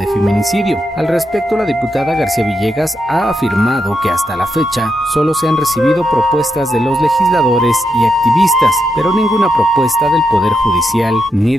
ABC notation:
X:1
M:3/4
L:1/16
Q:1/4=64
K:Bbdor
V:1 name="Flute"
G f3 =e f3 g f3 | b e' f'2 d'2 d'2 e'2 d'2 | c b2 z =a b3 c' b3 | c' b d'2 b2 b2 c'3 d' |]